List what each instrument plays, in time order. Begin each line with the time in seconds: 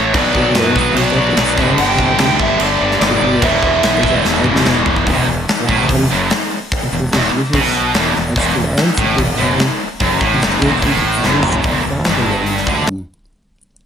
Already playing: fingered electric bass A1, distorted electric guitar A2 E3 A3, lead electric guitar C#5
0.13 fingered electric bass B1, distorted electric guitar B2 F#3 B3, lead electric guitar D5, kick, crash
0.35 kick
0.54 fingered electric bass F#2, lead electric guitar B4, snare, crash
0.75 fingered electric bass B1, distorted electric guitar B2 F#3 B3, kick
0.94 fingered electric bass B1, lead electric guitar D5, crash
1.14 fingered electric bass B1, distorted electric guitar F#3 B3
1.19 distorted electric guitar B2
1.36 fingered electric bass B1, distorted electric guitar B2 F#3 B3, snare, crash
1.57 fingered electric bass G1, distorted electric guitar G2 D3 G3, kick, snare
1.77 fingered electric bass G1, lead electric guitar G5, crash
1.99 kick
2.18 fingered electric bass D2, distorted electric guitar G2 D3 G3, snare, crash
2.40 fingered electric bass G1, lead electric guitar E5, kick
2.60 fingered electric bass G1, distorted electric guitar G2 D3 G3, lead electric guitar D5, crash
2.80 fingered electric bass G1, distorted electric guitar G2 D3 G3
2.91 snare
3.00 fingered electric bass G1, lead electric guitar D5, snare, crash
3.21 fingered electric bass G1
3.42 fingered electric bass E1, distorted electric guitar E2 B2 E3, lead electric guitar E5, kick, crash
3.63 kick
3.83 fingered electric bass B1, snare, crash
4.03 fingered electric bass E1, distorted electric guitar E2 B2 E3, kick
4.25 fingered electric bass E1, snare
4.44 fingered electric bass E1, distorted electric guitar E2 B2 E3, mid tom
4.56 snare
4.65 fingered electric bass E1, distorted electric guitar E2 B2 E3, snare
4.86 fingered electric bass E1, floor tom
4.96 kick
5.06 fingered electric bass E1, distorted electric guitar E2, kick, open hi-hat
5.26 fingered electric bass E1, distorted electric guitar E2
5.49 muted distorted electric guitar stroke, muted fingered electric bass stroke, snare, open hi-hat
5.69 fingered electric bass A1, distorted electric guitar A2, kick
5.89 fingered electric bass E1, distorted electric guitar E2, kick, open hi-hat
6.11 fingered electric bass F#1, distorted electric guitar F#2
6.30 snare, open hi-hat
6.72 kick, open hi-hat
6.92 fingered electric bass E1, distorted electric guitar E2
7.12 fingered electric bass E1, distorted electric guitar E2, snare, open hi-hat
7.24 snare
7.33 muted distorted electric guitar stroke, muted fingered electric bass stroke
7.53 fingered electric bass B1, distorted electric guitar B2, kick, open hi-hat
7.94 fingered electric bass E1, distorted electric guitar E2, snare, open hi-hat
8.16 fingered electric bass E1, distorted electric guitar E2, snare
8.36 fingered electric bass E1, distorted electric guitar E2, kick, open hi-hat
8.57 fingered electric bass E1, distorted electric guitar E2
8.77 muted distorted electric guitar stroke, muted fingered electric bass stroke, snare, open hi-hat
8.88 snare
8.97 fingered electric bass A1, distorted electric guitar A2, kick
9.17 fingered electric bass E1, distorted electric guitar E2, kick, open hi-hat
9.38 fingered electric bass F#1, distorted electric guitar F#2
9.59 snare, open hi-hat
10.00 fingered electric bass F#1, distorted electric guitar F#2, kick, open hi-hat
10.21 fingered electric bass A1, distorted electric guitar A2, kick
10.41 fingered electric bass F#1, distorted electric guitar F#2, snare, open hi-hat
10.62 fingered electric bass E1, distorted electric guitar E2, kick
10.82 fingered electric bass A1, distorted electric guitar A2, kick, open hi-hat
11.23 fingered electric bass F#1, distorted electric guitar F#2, snare
11.43 mid tom
11.53 floor tom
11.64 fingered electric bass E1, distorted electric guitar E2, kick, open hi-hat
11.85 fingered electric bass E1, distorted electric guitar E2
12.04 fingered electric bass G1, distorted electric guitar G2, snare, open hi-hat
12.46 open hi-hat
12.57 snare
12.67 fingered electric bass D2, distorted electric guitar D3, kick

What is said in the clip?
wo wir uns von Gott entfernt haben, wo wir unser eigener Herr waren und wo wir Jesus als den einzigen Herrn nicht wirklich ernst und wahrgenommen haben.